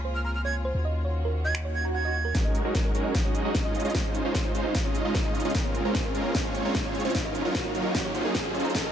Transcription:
Already playing: C#2 C#3 A#3 C4 F4 G#4
0.05 C5
0.15 F6
0.25 A#5 F6
0.35 F6
0.45 C#5 G#6
0.65 C5
0.75 D#2 D#3 C#4 F#4
0.85 D#5
1.05 C#5
1.25 A#4
1.45 D#5 G#6
1.55 finger snap, swell
1.65 C#5
1.75 G#6
1.85 A#5
1.95 F#5 G#6
2.05 D#5
2.25 A#4
2.35 F#3 G#3 C#4 D#4 F#4 G#4 A#4, kick, snare, closed hi-hat, riser
2.45 D#5
2.55 closed hi-hat
2.65 G#3 C#4 D#4 F#4 A#4 C#5
2.75 kick, snare, closed hi-hat
2.85 A#4
2.95 G#3 C#4 D#4 F#4 A#4, closed hi-hat
3.05 D#5
3.15 kick, snare, closed hi-hat
3.25 G#3 C#4 D#4 F#4 C#5 D#5
3.35 closed hi-hat
3.45 G#3 C#4 D#4 F#4 D#5 A#5
3.55 kick, snare, closed hi-hat
3.65 G#3 C#4 D#4 F4 D#5
3.75 C#2 C#3 G#3 C4 D#4 F4, closed hi-hat
3.80 closed hi-hat
3.85 G#3 C#4 D#4 F4 C#5 D#5, closed hi-hat
3.90 closed hi-hat
3.95 C5, kick, snare, closed hi-hat
4.05 D#5
4.15 closed hi-hat
4.25 G#3 C#4 D#4 F4 C5 C#5
4.35 kick, snare, closed hi-hat
4.45 C5
4.55 G#3 C#4 D#4 F4 C5, closed hi-hat
4.65 D#5
4.75 kick, snare, closed hi-hat
4.85 G#3 C#4 D#4 F4 C#5 D#5
4.95 closed hi-hat
5.05 G#3 C#4 D#4 F4 D#5 C6
5.15 kick, snare, closed hi-hat
5.25 G#3 C#4 D#4 F4 D#5
5.35 closed hi-hat
5.40 closed hi-hat
5.45 G#3 C#4 D#4 F4 C#5 D#5, closed hi-hat
5.50 closed hi-hat
5.55 C#2 A#3 G#4 A#4, kick, snare, closed hi-hat
5.65 C#5
5.75 closed hi-hat
5.85 G#3 C4 C#4 F4 A#4 C5
5.95 kick, snare, closed hi-hat
6.05 A#4
6.15 G#3 C4 C#4 F4 A#4, closed hi-hat
6.25 C#5
6.35 kick, snare, closed hi-hat
6.45 G#3 C4 C#4 F4 C5 C#5
6.55 closed hi-hat
6.65 G#3 C4 C#4 F4 C#5 A#5
6.75 kick, snare, closed hi-hat
6.85 G#3 C4 C#4 F4 C#5
6.95 closed hi-hat
7.00 closed hi-hat
7.05 G#3 C4 C#4 F4 C5 C#5, closed hi-hat
7.10 closed hi-hat
7.15 D#2 D#3 F#3 A#3 C#4 D#4 F4 F#4 A#4, kick, snare, closed hi-hat
7.25 D#5
7.35 closed hi-hat
7.45 F#3 C#4 D#4 F4 A#4 C#5
7.55 kick, snare, closed hi-hat
7.65 A#4
7.75 F#3 C#4 D#4 F4 A#4, closed hi-hat
7.85 D#5
7.95 kick, snare, closed hi-hat
8.05 F#3 C#4 D#4 F4 C#5
8.15 F#3 C#4 D#4 F4 C5, closed hi-hat
8.25 F#3 C#4 D#4 F4 G#4 A#4
8.35 kick, snare, closed hi-hat
8.45 F#3 C#4 D#4 F4 C5 F5
8.55 C#5, closed hi-hat
8.60 closed hi-hat
8.65 A#5, closed hi-hat
8.70 closed hi-hat
8.74 F#3 G#3 C#4 D#4 F#4 G#4 A#4, kick, snare, closed hi-hat
8.85 D#5

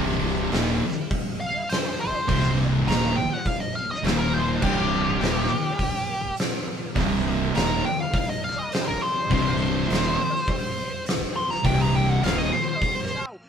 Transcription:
Already playing: C1 C2 G2 C3
0.52 D#1 D#2 A#2 D#3, snare, open hi-hat
1.11 kick, open hi-hat
1.40 F5
1.69 C5, snare, open hi-hat
2.01 C5
2.27 C1 C2 G2 C3 C5, kick, open hi-hat
2.87 D#1 D#2 A#2 D#3 A#5, open hi-hat
2.91 snare
3.16 G5
3.33 F#5
3.46 F5, kick, open hi-hat
3.60 D#5
3.75 F5
3.91 D#5
4.03 D#1 D#2 A#2 D#3 C5, snare, open hi-hat
4.18 A#4
4.34 C5
4.62 C1 C2 G2 C3 G4, kick, crash
5.20 D#1 D#2 A#2 D#3, snare, open hi-hat
5.79 kick, open hi-hat
6.37 snare, open hi-hat
6.95 C1 C2 G2 C3, kick, open hi-hat
7.54 D#1 D#2 A#2 D#3 A#5, snare, open hi-hat
7.85 G5
8.00 F5
8.14 F5, kick, open hi-hat
8.30 D#5
8.44 F5
8.59 D#5
8.72 C5, snare, open hi-hat
8.88 A#4
9.02 C5
9.30 C1 C2 G2 C3 C5, kick, open hi-hat
9.88 D#1 D#2 A#2 D#3, open hi-hat
9.93 snare
10.48 kick, open hi-hat
11.06 snare, open hi-hat
11.36 C6
11.50 A#5
11.64 C1 C2 G2 C3 G5, kick, open hi-hat
11.80 A#5
11.95 G5
12.09 F#5
12.22 D#1 D#2 A#2 D#3 F5, open hi-hat
12.26 snare
12.38 D#5
12.53 C5
12.82 kick, open hi-hat

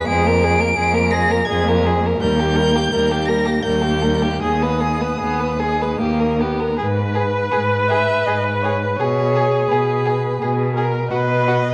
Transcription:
0.07 F2 G#3 G#4 D7
0.24 A#3 A#4
0.41 G#3 G#4
0.59 A#3 A#4
0.76 F2 G#3 G#4
0.92 A#3 A#4
1.10 G#3 G#4 A#6
1.29 A#3 A#4
1.45 F2 G#3 G#4 G#6
1.64 A#3
1.68 A#4
1.83 G#3 G#4
2.00 A#3
2.06 A#4
2.18 D#2 G3 A#4 G6
2.36 A#3 G4
2.54 G3 A#4
2.72 A#3 G4
2.91 D#2 G3 A#4
3.10 A#3 G4
3.26 G3 A#4 A#6
3.46 A#3 G4
3.63 D#2 G3 A#4 G6
3.82 A#3 G4
4.02 G3 A#4
4.22 A#3 G4
4.41 D#2 G#3 G#4 D#6
4.62 B3 B4
4.81 G#3 G#4
5.01 B3 B4
5.19 D#2 B3 G#4
5.40 B4
5.59 G#3 G#4
5.82 B4
5.99 D#2 A#3 G4
6.20 A#4
6.39 B3 G4
6.60 A#4
6.77 G#2 G#4 B4
7.15 G#4
7.51 G#2 G#4
7.88 G#4 E5
8.25 G#2 G#4 D#5
8.44 B4
8.62 G#4 C#5
8.82 B4
8.96 B2 G#4 C#5
9.36 G#4
9.68 B2 G#4 B4
10.06 G#4
10.40 B2 G#4
10.75 G#4 A#4
11.08 F#4 B4 D#5
11.12 B2
11.47 F#4

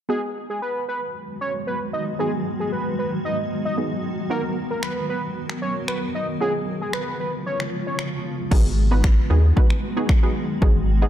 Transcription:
0.09 D#3 F#3 G#3 B3 D#4 F#4 G#4
0.50 G#4
0.62 B4
0.88 B4
1.41 C#5
1.67 B4
1.93 D#5
2.19 B3 D#4 F#4 G#4
2.60 G#4
2.72 B4
2.99 B4
3.25 D#5
3.65 D#5
3.78 B3 D#4 F#4 G#4
4.30 F#3 B3 D#4 F#4 A#4
4.71 A#4
4.83 B4, finger snap
5.09 B4
5.50 finger snap
5.62 C#5
5.88 B4, finger snap
6.15 D#5
6.40 C#3 F3 G#3 B3 C#4 F4 G#4
6.82 G#4
6.93 B4, finger snap
7.20 B4
7.46 C#5
7.60 finger snap
7.87 C#5
7.99 finger snap
8.51 G#1 D#3 F#3 G#3 B3 D#4 F#4 G#4, kick, crash
8.65 G#1
8.91 B3 D#4 F#4 B4
9.04 finger snap, kick
9.30 D#2 B3 D#4 F#4 G#4
9.56 B3 D#4 F#4 B4, kick
9.70 finger snap
9.97 B3 D#4 F#4 G#4
10.09 finger snap, kick
10.23 B3 D#4 F#4 G#4
10.62 G#1 B3 D#4 F#4 G#4, kick
10.76 G#1
11.02 B3 D#4 F#4 G#4

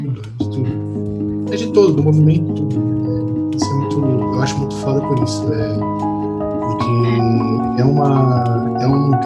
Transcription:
0.40 G#2
0.68 D#3
0.95 G#3
1.20 D#4
1.46 B4
1.72 D#4
1.98 G#2
2.23 D#3
2.49 G#3
2.76 D#4
3.05 B4
3.36 D#4
3.61 G#2 B5
3.83 G#4
3.90 D#3
4.02 D#5
4.16 G#3
4.21 B5
4.42 D#4 G#5
4.62 G#4
4.83 D#5
4.97 D#4
5.03 B5
5.21 G#2 D#5
5.42 G#4
5.48 D#3
5.60 D#5
5.75 G#3
5.81 B5
6.02 D#4 G#5
6.22 G#4
6.40 D#5
6.54 D#4
6.62 B5
6.80 A#2 C#6
6.99 F#4
7.08 A#3
7.19 F#5
7.34 C#4
7.40 C#6
7.59 F#5
7.79 F#4
7.97 F#5
8.16 C#6
8.36 A#2 F#5
8.55 F#4
8.63 A#3
8.75 F#5
8.88 C#4
8.93 C#6
9.13 F#5

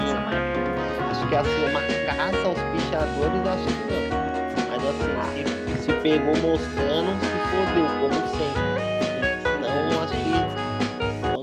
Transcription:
Already playing: F3 G#3 B3 C#4 D#4 F4 G#4
0.00 C#2
0.09 C#3 G#3 B3 C#4 F4 G#4, high tom
0.31 C#2 F3 G#3 B3 C#4 F4, high tom
0.45 C#4
0.54 C#3 G#3 B3 C#4 F4, mid tom
0.66 mid tom
0.77 B3 C#4 D#4 F4 G#4, mid tom
0.89 mid tom
0.98 C#3 G#3 B3 C#4 F4 F#4, mid tom
1.11 floor tom
1.21 C#2 B3 C#4 F4 G#4, floor tom
1.33 floor tom
1.43 D#2 D#3 A#3 C#4 D#4 F#4 A#4, kick, crash
1.65 A#3 B3 C#4 D#4 F4 F#4 C#5, hi-hat pedal, open hi-hat
1.79 C#4
1.88 D#3 A#3 C#4 D#4 F#4, snare, hi-hat pedal, open hi-hat
2.10 A#3 C#4 D#4 F#4, kick, snare, hi-hat pedal, open hi-hat
2.32 D#3 A#3 C#4 D#4 F#4 A#4, kick, hi-hat pedal, open hi-hat
2.54 C#2 A#3 C#4 D#4 F#4 G#4, hi-hat pedal, open hi-hat
2.77 C#2 D#3 A#3 C#4 D#4 F#4, snare, hi-hat pedal, open hi-hat
2.99 C#2 A#3 C#4 D#4 F#4, kick, hi-hat pedal, open hi-hat
3.22 D#2 D#3 A#3 C#4 D#4 F#4, kick, hi-hat pedal, open hi-hat
3.44 A#3 C#4 D#4 F4 F#4 G#4, hi-hat pedal, open hi-hat
3.56 D#2
3.65 D#3 A#3 C#4 D#4 F4 F#4, snare, hi-hat pedal, open hi-hat
3.88 D#2 A#3 C#4 D#4 F#4 A#4, kick, hi-hat pedal, open hi-hat
4.10 D#3 A#3 C#4 D#4 F#4, kick, hi-hat pedal, open hi-hat
4.34 A#3 C#4 D#4 F4, hi-hat pedal, open hi-hat
4.54 D#3 A#3 C#4 D#4 F#4, snare, hi-hat pedal, open hi-hat
4.77 D#2 A#3 C#4 D#4 F#4 G#4, hi-hat pedal, open hi-hat
4.99 F2 F3 G#3 B3 D#4 F4 G#4 A#4 B4, kick, hi-hat pedal, open hi-hat
5.16 D#5
5.22 B3 D#4 F4 G#4 B4 C#5, hi-hat pedal, open hi-hat
5.44 G#3 B3 D#4 F4 A#4 B4, snare, hi-hat pedal, open hi-hat
5.67 B3 D#4 F4 G#4, kick, snare, hi-hat pedal, open hi-hat
5.88 F3 G#3 B3 D#4 F4 G#4 A#4 B4, kick, hi-hat pedal, open hi-hat
6.10 D#2 B3 D#4 F4 G#4, hi-hat pedal, open hi-hat
6.33 D#2 G#3 B3 D#4 F4 G#4 B4, snare, hi-hat pedal, open hi-hat
6.55 D#2 B3 D#4 F4 G#4 B4, kick, hi-hat pedal, open hi-hat
6.77 F2 F3 G#3 B3 D#4 F4 G#4 B4, kick, hi-hat pedal, open hi-hat
7.00 B3 D#4 F4 G#4 B4, hi-hat pedal, open hi-hat
7.11 F2
7.22 G#3 B3 D#4 F4 G#4 B4, snare, hi-hat pedal, open hi-hat
7.44 F2 B3 C#4 D#4 F4 G#4, kick, hi-hat pedal, open hi-hat
7.57 D#4
7.66 F3 G#3 B3 D#4 F4 G#4 B4, kick, hi-hat pedal, open hi-hat
7.88 B3 D#4 F4 A#4, hi-hat pedal, open hi-hat
8.10 G#3 B3 D#4 F4 F#4 A#4, snare, hi-hat pedal, open hi-hat
8.14 B4
8.23 G#4
8.33 F#1 B3 D#4 F4 G#4 B4, kick, hi-hat pedal, open hi-hat
8.55 G#1 G#2 D#3 F#3 B3 D#4 F#4 G#4 B4, kick, hi-hat pedal, open hi-hat
8.77 F#3 B3 D#4 F#4 A#4 D#5, hi-hat pedal, open hi-hat
9.00 D#3 F#3 B3 D#4 F#4 G#4, snare, hi-hat pedal, open hi-hat
9.22 B3 D#4 F#4 G#4 C#5, kick, snare, hi-hat pedal, open hi-hat
9.45 G#2 D#3 F#3 B3 D#4 F#4 G#4 B4, kick, hi-hat pedal, open hi-hat
9.57 G#4
9.67 F#1 B3 D#4 F#4 G#4, hi-hat pedal, open hi-hat
9.90 F#1 D#3 F#3 B3 D#4 F#4 G#4, snare, hi-hat pedal, open hi-hat
10.10 F#1 B3 D#4 F#4 B4, kick, hi-hat pedal, open hi-hat
10.15 F#3
10.33 G#1 G#2 D#3 F#3 B3 D#4 F#4 G#4, kick, hi-hat pedal, open hi-hat
10.56 B3 D#4 F#4 G#4, hi-hat pedal, open hi-hat
10.68 G#1
10.78 D#3 F#3 B3 D#4 F#4 G#4, snare, hi-hat pedal, open hi-hat
11.00 G#1 B3 D#4 F#4 G#4 A#4, kick, hi-hat pedal, open hi-hat
11.22 G#2 D#3 F#3 B3 D#4 F#4 G#4, kick, hi-hat pedal, open hi-hat

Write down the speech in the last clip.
não. maior? Acho que assim, uma caça aos pichadores, acho que não. Mas assim, Ah. se, se pegou moscando, se fodeu, como sempre. Então, acho que. Então,